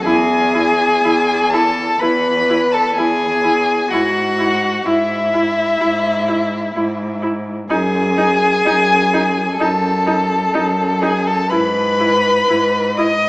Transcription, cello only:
0.05 E2
1.03 E2
2.01 E2
2.96 E2
3.90 G#2
4.84 G#2
5.80 G#2
6.75 G#2
7.69 F#2
8.65 F#2
9.59 F#2
10.54 F#2
11.51 G#2
12.47 G#2

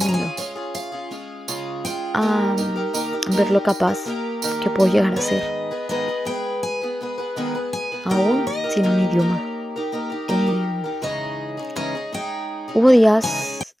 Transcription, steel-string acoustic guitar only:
0.01 G#5
0.08 A#5
0.14 G#5
0.38 C#5
0.75 F5
1.85 G5
5.16 D#5
5.89 D#5
6.26 G5
6.63 G#5
7.73 G#5
8.11 G5
8.47 D#5
9.42 C#5
11.04 D#5
11.76 D#5
12.14 G5
13.23 G#5

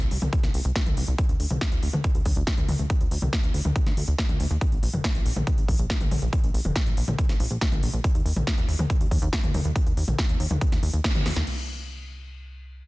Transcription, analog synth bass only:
0.01 C2
0.11 C2
0.22 C2
0.44 C2
0.54 C2
0.65 C2
0.86 C2
0.97 C2
1.08 C2
1.29 D2
1.40 D2
1.51 C2
1.72 D2
1.83 D2
1.94 D2
2.15 D2
2.26 D2
2.36 D2
2.58 D2
2.69 D2
2.79 D2
3.01 D2
3.11 D2
3.22 C2
3.43 D2
3.54 D2
3.65 D2
3.86 D2
3.97 D2
4.08 D2
4.29 D2
4.40 D2
4.51 D#2
4.72 A#1
4.83 A#1
4.93 F1
5.15 A#1
5.26 A#1
5.36 A#1
5.58 A#1
5.68 A#1
5.79 A#1
6.01 A#1
6.11 A#1
6.22 A#1
6.43 A#1
6.54 A#1
6.65 F1
6.86 A#1
6.97 A#1
7.08 A#1
7.29 A#1
7.40 A#1
7.51 A#1
7.72 A#1
7.83 A#1
7.93 A#1
8.15 D#2
8.26 D#2
8.36 A#1
8.58 D#2
8.68 D#2
8.79 D#2
9.01 D#2
9.11 D#2
9.22 D#2
9.43 D#2
9.54 D#2
9.65 D#2
9.86 D#2
9.97 D#2
10.08 A#1
10.29 D#2
10.40 D#2
10.51 D#2
10.72 D#2
10.83 D#2
10.93 D#2
11.15 D#2
11.26 D#2
11.36 D#2
11.47 C2

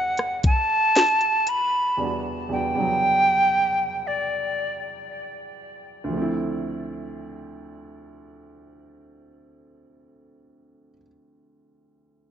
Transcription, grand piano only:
Already playing: E2 G3 B3 D4 E4 F#4
1.97 E2 G3 B3 D4
2.02 F#4
2.49 E2 G3 B3 D4
2.53 F#4
2.75 E2 G3 B3 D4
2.80 F#3
6.04 D2
6.09 F3
6.13 A3
6.17 C4
6.22 E4

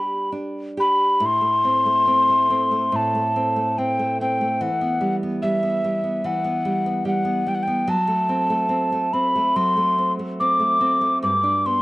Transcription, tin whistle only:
Already playing: B5
0.80 B5
1.26 C6
2.96 A5
3.78 G5
4.21 G5
4.61 F#5
5.42 E5
6.26 F#5
7.07 F#5
7.48 G5
7.55 F#5
7.63 G5
7.89 A5
9.13 B5
9.56 C6
10.40 D6
11.23 D6
11.66 C6

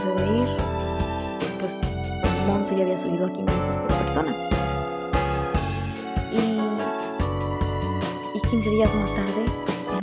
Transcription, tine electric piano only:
Already playing: G3 D4 E4 B4
0.16 G3 D4 E4 B4
0.58 G3 C4 E4 A4
2.23 F#3 C4 D4 A4
3.47 F#3 C4 D4 A4
3.88 F3 B3 C#4 G#4
4.51 F3 B3 C#4 G#4
5.13 F3 B3 C#4 G#4
5.54 A3 C#4 E4 F#4 C#5
6.58 A3 C#4 E4 F#4 C#5
6.79 A3 C#4 E4 F#4 C#5
7.19 B3 D4 F#4 A4 D5
8.85 B3 D4 E4 G#4 D5
9.87 B3 D4 E4 G#4 D5

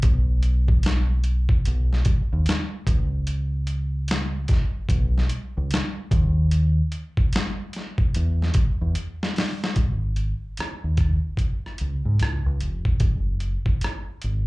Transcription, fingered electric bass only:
0.04 B1
1.67 B1
2.33 D#2
2.88 C#2
4.90 B1
5.57 C#2
6.12 D#2
8.16 E2
8.81 E2
9.77 G#1
10.59 muted fingered electric bass stroke
10.84 D#2
11.81 C#2
12.05 G#2
12.21 C#2
12.46 C#2
12.61 F1
13.01 F#1
14.24 G#1

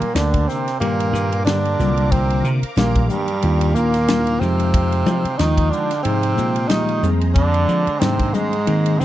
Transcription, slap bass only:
0.01 muted slap bass stroke
0.15 D2
0.81 G2
1.13 G2
1.80 C2
2.44 C3
2.63 muted slap bass stroke
2.77 A#1
3.43 D#2
3.76 D#2
4.41 F2
5.07 F3
5.24 muted slap bass stroke
5.39 D#2
6.05 G#2
6.38 A#2
7.03 F2
7.69 F3
7.87 muted slap bass stroke
8.02 G#2
8.67 D#3
9.00 D3

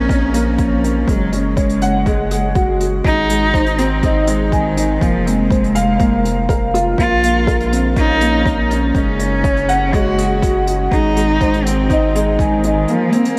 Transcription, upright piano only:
Already playing: A#3 C4 A#4
0.09 C#4
0.34 A#3
0.59 C#5
0.83 C#4
1.08 G#3
1.33 C#4
1.57 C#5
1.82 F#5
2.07 G#3
2.31 G#4
2.56 F#4
2.80 F#4
3.05 G#3
3.29 G#3
3.54 C5
3.78 C4
4.03 D#4
4.28 G#3
4.52 G#5
4.77 D#4
5.01 A#3
5.26 C4
5.50 C5
5.75 F5
6.00 A#3
6.25 A#3
6.49 A#4
6.74 F4
6.99 A#3
7.23 A#3
7.47 A#4
7.72 C4
7.96 C#4
8.21 A#3
8.46 C#5
8.70 C#4
8.95 G#3
9.19 C#4
9.44 C#5
9.69 F#5
9.94 G#3
10.18 G#4
10.43 F#4
10.67 F#4
10.92 G#3
11.17 G#3
11.41 C5
11.66 C4
11.90 D#4
12.15 G#3
12.40 G#5
12.64 D#4
12.89 A#3
13.14 C4

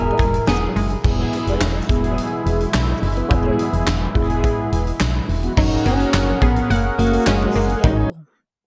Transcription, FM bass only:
Already playing: E1
0.19 E1
0.48 E1
0.76 F#1
1.04 E1
1.47 E1
1.61 E1
1.89 E1
2.46 E1
2.74 B1
3.03 F#1
3.31 E1
3.73 E1
3.87 E1
4.16 E1
4.72 E1
5.01 B1
5.29 E1
5.57 F#1
5.85 F#1
6.14 F#1
6.42 A#1
6.70 F#1
6.99 F#1
7.27 F#1
7.55 F#1
7.84 G#1

